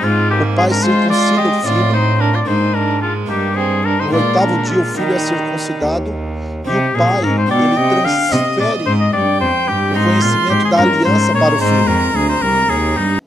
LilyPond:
<<
  \new Staff \with { instrumentName = "Oboe" } { \time 6/8 \key ees \major \tempo 4. = 73 f'8 g'8 aes'16 bes'16 c''8 d''8 ees''8 | d''8 c''8 bes'16 d''16 c''8 bes'8 f'8 | g'8 aes'8 bes'16 c''16 d''8 bes'8 f'8 | ees'4. r4. |
\key c \minor g'8 aes'8 bes'16 c''16 d''8 ees''8 f''8 | ees''8 d''8 c''16 ees''16 d''8 c''8 g'8 | ees'8 f'8 g'16 aes'16 bes'8 c''8 des''8 | c''8 bes'8 aes'16 c''16 bes'8 aes'8 ees'8 | }
  \new Staff \with { instrumentName = "Violin" } { \time 6/8 \key ees \major aes8 bes8 c'16 d'16 f'8 f'8 g'8 | f'8 ees'8 d'16 f'16 ees'8 d'8 aes8 | bes8 c'8 d'16 ees'16 f'8 d'8 aes8 | g4. r4. |
\key c \minor r4. g''4. | ees''4. g''4. | c'''4. bes''4.~ | bes''2. | }
  \new Staff \with { instrumentName = "Harpsichord" } { \time 6/8 \key ees \major <c' f'>2. | <c' ees'>4. <bes d'>4. | <bes ees'>4. <aes bes f'>4. | <bes ees'>2. |
\key c \minor <c' ees'>4. <d' f'>4. | <c' ees'>2. | <aes c' ees'>4. <bes des' ees'>4. | <aes c' ees'>2. | }
  \new Staff \with { instrumentName = "Harpsichord" } { \clef bass \time 6/8 \key ees \major aes,4. aes4. | a,4. aes,4. | g,4. bes,4. | ees4. ees,4. |
\key c \minor c8 bes,8 aes,8 b,8 c8 d8 | c8 bes,8 aes,8 g,8 f,8 g,8 | aes,8 bes,8 aes,8 g,8 aes,8 bes,8 | aes,8 f,8 d,8 c,8 ees,8 g,8 | }
  \new Staff \with { instrumentName = "Cello" } { \clef bass \time 6/8 \key ees \major aes,4. aes4. | a,4. aes,4. | g,4. bes,4. | ees4. ees,4. |
\key c \minor c8 bes,8 aes,8 b,8 c8 d8 | c8 bes,8 aes,8 g,8 f,8 g,8 | aes,8 bes,8 aes,8 g,8 aes,8 bes,8 | aes,8 f,8 d,8 c,8 ees,8 g,8 | }
>>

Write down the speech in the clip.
o pai circuncida o filho, no oitavo dia o filho é circuncidado, e o pai, ele transfere o conhecimento da aliança para o filho.